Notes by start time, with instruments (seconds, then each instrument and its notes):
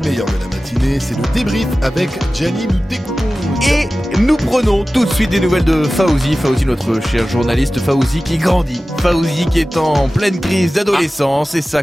Already playing: analog polysynth A#3 C#4 F4 A#4
0.03 fingered electric bass F#2, clean electric guitar F3 A#3 C#4, open hi-hat, shaker
0.17 analog polysynth A#3 C#4 F4 A#4, closed hi-hat, shaker
0.27 clean electric guitar F3 A#3 C#4, kick, clap, closed hi-hat, shaker
0.41 closed hi-hat
0.51 fingered electric bass B1, clean electric guitar F#3 C#4 D4, finger snap, open hi-hat, shaker
0.65 clean electric guitar C#4 D4, closed hi-hat, shaker
0.75 fingered electric bass B1, clean electric guitar F#3 C#4 D4, kick, closed hi-hat, shaker
1.00 clean electric guitar F#3 C#4 D4, open hi-hat, shaker
1.13 analog polysynth D3 F#3 B3 B4 C#5, clean electric guitar C#4 D4, muted fingered electric bass stroke, closed hi-hat, shaker
1.24 fingered electric bass B1, clean electric guitar F#3 C#4 D4, kick, clap, closed hi-hat, shaker
1.38 finger snap
1.48 fingered electric bass B1, analog polysynth F#3 B3 C#4 D4 B4, clean electric guitar F#3 C#4 D4, open hi-hat, shaker
1.61 fingered electric bass C#2, analog polysynth G#3 B3 C#4 F4 B4, clean electric guitar C#4 D4, closed hi-hat, shaker
1.72 clean electric guitar F3 B3 C#4 G#4, kick, closed hi-hat, shaker
1.85 clean electric guitar B3 C#4 G#4, finger snap, muted fingered electric bass stroke
1.96 fingered electric bass C#3, clean electric guitar F3 B3 C#4 G#4, open hi-hat, shaker
2.09 analog polysynth G#3 B3 C#4 F4 B4, closed hi-hat, shaker
2.21 clean electric guitar F3 B3 C#4 G#4, kick, clap, closed hi-hat, shaker
2.35 closed hi-hat
2.45 fingered electric bass B2, clean electric guitar F3 B3 C#4 G#4, open hi-hat, shaker
2.59 closed hi-hat, shaker
2.69 fingered electric bass F#2, clean electric guitar F3 A#3 C#4, kick, closed hi-hat, shaker
2.93 clean electric guitar F3 A#3 C#4, open hi-hat, shaker
3.06 analog polysynth A#3 C#4 F4 A#4, clean electric guitar A#3 C#4, muted fingered electric bass stroke, closed hi-hat, shaker
3.17 fingered electric bass F#2, clean electric guitar F3 A#3 C#4, kick, clap, closed hi-hat, shaker
3.32 clap
3.41 fingered electric bass F#2, clean electric guitar F3 A#3 C#4, analog polysynth F#3 A#3 C#4 F4 A#4, open hi-hat, shaker
3.54 fingered electric bass C#2, analog polysynth A#3 C#4 F4 A#4, clean electric guitar A#3 C#4, closed hi-hat, shaker
3.66 kick, closed hi-hat, shaker
3.78 fingered electric bass F#2, clean electric guitar A#3 C#4
3.90 fingered electric bass F#2, clean electric guitar F3 A#3 C#4, open hi-hat, shaker
4.03 analog polysynth A#3 C#4 F4 A#4, closed hi-hat, shaker
4.15 clean electric guitar A#3 C#4, kick, clap, closed hi-hat, shaker
4.28 closed hi-hat
4.38 fingered electric bass B1, clean electric guitar F#3 C#4 D4, finger snap, open hi-hat, shaker
4.52 closed hi-hat, shaker
4.62 fingered electric bass B1, clean electric guitar F#3 C#4 D4, kick, closed hi-hat, shaker
4.87 clean electric guitar F#3 C#4 D4, open hi-hat, shaker
5.00 analog polysynth D3 F#3 B3 B4 C#5, clean electric guitar C#4 D4, muted fingered electric bass stroke, closed hi-hat, shaker
5.11 fingered electric bass B1, clean electric guitar F#3 C#4 D4, kick, clap, closed hi-hat, shaker
5.25 finger snap
5.35 fingered electric bass B1, analog polysynth F#3 B3 C#4 D4 B4, clean electric guitar F#3 C#4 D4, open hi-hat, shaker
5.49 fingered electric bass C#2, analog polysynth G#3 B3 C#4 F4 B4, clean electric guitar C#4 D4, closed hi-hat, shaker
5.60 clean electric guitar G#3 B3 F4, kick, closed hi-hat, shaker
5.73 clean electric guitar B3 F4, finger snap, closed hi-hat
5.84 clean electric guitar G#3 B3 F4, analog polysynth G#3 B3 C#4 F4 B4, open hi-hat, shaker
5.97 closed hi-hat, shaker
6.08 clean electric guitar G#3 B3 F4, kick, clap, closed hi-hat, shaker
6.22 clap, closed hi-hat
6.32 fingered electric bass B1, clean electric guitar G#3 B3 F4, open hi-hat, shaker
6.45 clean electric guitar B3 F4, clap, closed hi-hat, shaker
6.56 fingered electric bass F#2, clean electric guitar F3 A#3 C#4, kick, closed hi-hat, shaker
6.80 clean electric guitar F3 A#3 C#4, open hi-hat, shaker
6.94 analog polysynth A#3 C#4 F4 A#4, muted fingered electric bass stroke, closed hi-hat, shaker
7.05 fingered electric bass F#2, clean electric guitar F3 A#3 C#4, kick, clap, closed hi-hat, shaker
7.18 clean electric guitar A#3 C#4, finger snap, clap
7.29 fingered electric bass F#2, clean electric guitar F3 A#3 C#4, analog polysynth F#3 A#3 C#4 F4 A#4, open hi-hat, shaker
7.42 fingered electric bass C#2, analog polysynth A#3 C#4 F4 A#4, clean electric guitar A#3 C#4, closed hi-hat, shaker
7.54 kick, closed hi-hat, shaker
7.67 fingered electric bass F#2, closed hi-hat
7.77 fingered electric bass F#2, clean electric guitar F3 A#3 C#4, open hi-hat, shaker
7.90 analog polysynth A#3 C#4 F4 A#4, closed hi-hat, shaker
8.01 clean electric guitar F3 A#3 C#4, kick, clap, closed hi-hat, shaker
8.15 closed hi-hat
8.21 closed hi-hat
8.26 fingered electric bass B1, clean electric guitar F#3 C#4 D4, finger snap, open hi-hat, shaker
8.39 clean electric guitar C#4 D4, closed hi-hat, shaker
8.50 clean electric guitar F#3 C#4 D4, kick, closed hi-hat, shaker
8.74 clean electric guitar F#3 C#4 D4, open hi-hat, shaker
8.87 analog polysynth D3 F#3 B3 B4 C#5, closed hi-hat, shaker
8.98 clean electric guitar F#3 C#4 D4, kick, clap, closed hi-hat, shaker
9.11 clean electric guitar C#4 D4, finger snap
9.22 analog polysynth F#3 B3 C#4 D4 B4, clean electric guitar F#3 C#4 D4, open hi-hat, shaker
9.36 analog polysynth G#3 B3 C#4 F4 B4, clean electric guitar C#4 D4, closed hi-hat, shaker
9.47 clean electric guitar G#3 B3 F4, kick, closed hi-hat, shaker
9.61 closed hi-hat
9.71 clean electric guitar G#3 B3 F4, open hi-hat, shaker
9.83 analog polysynth G#3 B3 C#4 F4 B4, closed hi-hat, shaker
9.95 clean electric guitar G#3 B3, kick, clap, closed hi-hat, shaker
10.09 closed hi-hat
10.14 closed hi-hat
10.19 clean electric guitar G#3 B3 F4, open hi-hat, shaker
10.32 clean electric guitar B3 F4, closed hi-hat, shaker
10.43 fingered electric bass F#2, analog polysynth F#3 A#3 C#4 F4 A#4, clean electric guitar C#4 F4 A#4, snare, clap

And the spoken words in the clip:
meilleur de la matinée, c'est le débrief avec Gianni. Nous t'écoutons. le Et nous prenons tout de suite des nouvelles de Fauzi. Fauzi, notre cher journaliste Fauzi qui grandit. Fauzi qui est en pleine crise d'adolescence et ça